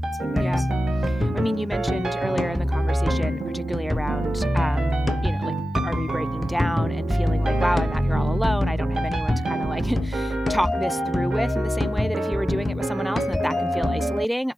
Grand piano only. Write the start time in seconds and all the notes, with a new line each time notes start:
0.03 G5
0.19 G3 A#3 C4 A#4
0.36 D#5
0.53 G5
0.69 F#3 A#3 D#4 F#5
0.87 D#5
1.03 C5
1.21 G#4
1.37 D#3 A3 C#4 A4
1.72 F4 A4 C#5 F5
1.88 F#4 F#5
2.05 G#4 C#5 F5 G#5
2.21 C3 C#3 G#3
2.72 G4 G5
2.88 G#4 C#5 F5 G#5
3.06 C#3 G#3 C4 C5 C6
3.40 E3 F3 C4
4.07 F3 A3 B3 F5
4.25 A4
4.42 D5
4.58 F5
4.76 D3 E3 B3 E5
4.92 F#5
5.09 G5
5.25 G#5
5.41 D3 E3 B3 A5
5.75 D6
5.92 C6
6.08 C#3 G#3 C4 C#6
6.76 F3 G3 C#4
7.10 F4 F5
7.45 C3 G#3 A#3 G4 C5 D#5 G5
7.61 G#4 C5 D#5 G#5
8.12 D#3 G3 A3
8.79 C#3 G#3 C4
8.96 G5
9.13 G#5
9.29 F#5
9.45 C#3 F3 G3 C4 G5
10.13 C4 G4 A#4
10.30 C4 G4 A#4
10.72 C4 G4 A#4
10.89 C4 G4 A#4
11.05 C4 G4 A#4
11.30 C4 G4 A#4
11.55 D#4 F#4 A#4
12.14 C#4 D#4 A4
12.81 C4 C#4 G#4
12.97 C4 C#4 G#4
13.40 C4 C#4 G#4
13.57 C4 C#4 G#4
13.73 C4 C#4 G#4
13.99 C4 C#4 G#4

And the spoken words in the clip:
It's been nice. Yeah. I mean, you mentioned earlier in the conversation, particularly around, um, you know, like the RV breaking down and feeling like, wow, I'm out here all alone. I don't have anyone to kind of like talk this through with in the same way that if you were doing it with someone else and that that can feel isolating.